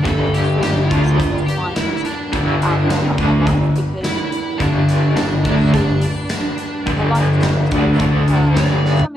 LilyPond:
<<
  \new Staff \with { instrumentName = "Lead electric guitar" } { \time 4/4 \key g \major \tempo 4 = 106 a'8 g'8 g'16. e'32 f'4 g'8 e'8 d'8~ | d'4. r4. e'4 | d'4 d'8 d'8 d'2~ | d'2. d''4 | }
  \new Staff \with { instrumentName = "Tonewheel organ" } { \time 4/4 \key g \major <g b d' b'>1 | <g b d' b'>1 | <b d' g' b'>1 | <g b d' b'>2 <a d' a'>4 <g b d' b'>4 | }
  \new Staff \with { instrumentName = "Overdriven electric guitar" } { \clef bass \time 4/4 \key g \major <g, d g>4 <g, d>8 <d a d'>8 <g, d>8 r4. | <g, d g>4 <g, d>8 <d a d'>8 <g, d>8 r4. | <g, d g>4 <g, d>8 <d a d'>8 <g, d>8 r4. | <g, d g>4 <g, d>8 <d a d'>8 <d a d'>4 <g, d g>4 | }
  \new Staff \with { instrumentName = "Fingered electric bass" } { \clef bass \time 4/4 \key g \major g,,4 g,,8 d,8 g,,8 r4. | g,,4 g,,8 d,8 g,,8 r4. | g,,4 g,,8 d,8 g,,8 r4. | g,,4 g,,8 d,8 d,4 g,,4 | }
  \new DrumStaff \with { instrumentName = "Drums" } \drummode { \time 4/4 <hh bd>8 hh8 <hh sn tamb>8 <hh bd>8 <hh bd>8 hh8 <hh sn tamb>8 hh8 | <hh bd>8 hh8 <hh sn tamb>8 <hh bd>8 <hh bd>8 hh8 <hh sn tamb>8 hh8 | <hh bd>8 <hh sn>8 <hh sn tamb>8 <hh bd>8 <hh bd>8 hh8 <hh sn tamb>8 hh8 | <hh bd>8 <hh sn>8 <hh sn tamb>8 <hh bd>8 <hh bd>8 hh8 <hh sn tamb>8 sn16 tomfh16 | }
>>